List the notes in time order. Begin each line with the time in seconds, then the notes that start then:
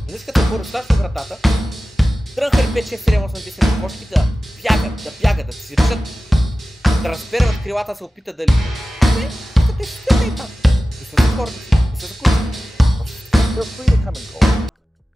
0.08 open hi-hat
0.36 kick, snare, clap, closed hi-hat, tambourine
0.63 open hi-hat, tambourine
0.90 kick, closed hi-hat, tambourine
1.17 open hi-hat, tambourine
1.44 kick, snare, clap, closed hi-hat, tambourine
1.71 open hi-hat, tambourine
1.99 kick, closed hi-hat, tambourine
2.26 open hi-hat, tambourine
2.53 kick, snare, clap, closed hi-hat, tambourine
2.80 open hi-hat, tambourine
3.07 kick, closed hi-hat, tambourine
3.35 open hi-hat, tambourine
3.61 kick, snare, clap, closed hi-hat, tambourine
3.88 open hi-hat, tambourine
4.16 kick, closed hi-hat, tambourine
4.42 open hi-hat, tambourine
4.70 kick, snare, clap, closed hi-hat, tambourine
4.98 open hi-hat, tambourine
5.24 kick, closed hi-hat, tambourine
5.51 open hi-hat, tambourine
5.78 kick, snare, clap, closed hi-hat, tambourine
6.04 open hi-hat, tambourine
6.32 kick, closed hi-hat, tambourine
6.59 open hi-hat, tambourine
6.86 kick, snare, clap, tambourine
7.13 open hi-hat, tambourine
7.40 kick, crash
8.48 kick, crash, tambourine
8.75 open hi-hat, tambourine
9.02 kick, snare, clap, closed hi-hat, tambourine
9.30 open hi-hat, tambourine
9.56 kick, closed hi-hat, tambourine
9.83 open hi-hat, tambourine
10.10 kick, snare, clap, closed hi-hat, tambourine
10.37 open hi-hat, tambourine
10.64 kick, closed hi-hat, tambourine
10.91 open hi-hat
11.18 kick, snare, clap, closed hi-hat, tambourine
11.46 open hi-hat, tambourine
11.72 kick, closed hi-hat, tambourine
11.99 open hi-hat, tambourine
12.25 kick, snare, clap, closed hi-hat, tambourine
12.52 open hi-hat, tambourine
12.80 kick, closed hi-hat, tambourine
13.06 open hi-hat, tambourine
13.34 kick, snare, clap, tambourine
13.61 open hi-hat, tambourine
13.88 kick, closed hi-hat
14.15 open hi-hat, tambourine
14.41 kick, snare, clap, closed hi-hat, tambourine